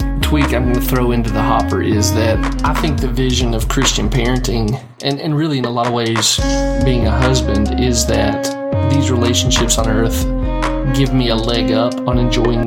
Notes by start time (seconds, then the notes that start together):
0.00 F#1, closed hi-hat
0.21 C#2 D#4
0.43 clap
0.64 F#1 C#4
0.74 closed hi-hat
0.85 C4, closed hi-hat
0.96 closed hi-hat
1.07 A#3
1.28 C#4, closed hi-hat
1.60 F#2, closed hi-hat
1.70 closed hi-hat
1.92 F#2 D#4
2.34 F#1 C#4
2.45 clap, closed hi-hat
2.52 C4, closed hi-hat
2.59 closed hi-hat
2.66 F#1, closed hi-hat
2.77 A#3, clap, open hi-hat
2.87 F#2, closed hi-hat
2.98 F1, closed hi-hat
3.30 F2, closed hi-hat
3.40 F1, closed hi-hat
3.62 F1
3.83 clap
4.04 F1
4.15 closed hi-hat
4.25 closed hi-hat
4.36 closed hi-hat
4.68 closed hi-hat
5.00 closed hi-hat
5.11 closed hi-hat
5.64 cross-stick
5.85 clap, closed hi-hat
6.06 closed hi-hat
6.17 clap, open hi-hat
6.28 closed hi-hat
6.35 F#1 C#4 C#5, closed hi-hat, crash
6.38 closed hi-hat
6.42 closed hi-hat
6.81 F#1, closed hi-hat
7.02 C#2 D#4
7.23 D#5, clap, closed hi-hat
7.45 C#4 C#5
7.55 closed hi-hat
7.66 C4 F#5, closed hi-hat
7.87 A#3 D#5
7.98 closed hi-hat
8.03 closed hi-hat
8.09 C#4 C#5, closed hi-hat
8.14 closed hi-hat
8.51 closed hi-hat
8.72 F#2 D#4
8.94 closed hi-hat
9.15 C#4 D#5
9.25 clap, closed hi-hat
9.36 C4, closed hi-hat
9.47 F#1
9.57 F#1 A#3, clap, closed hi-hat
9.68 closed hi-hat
9.73 closed hi-hat
9.78 F1 C4 C5, closed hi-hat
9.84 closed hi-hat
10.11 F2
10.21 F1, closed hi-hat
10.43 F1 D#4
10.63 C#5, clap, closed hi-hat
10.85 C#4 C5
10.96 closed hi-hat
11.06 C4 F5, closed hi-hat
11.28 A#3 C#5
11.38 closed hi-hat
11.44 closed hi-hat
11.49 C4 C5, closed hi-hat
11.54 closed hi-hat
11.92 closed hi-hat
12.13 D#1 D#4
12.34 closed hi-hat
12.45 cross-stick
12.55 C#4 D#5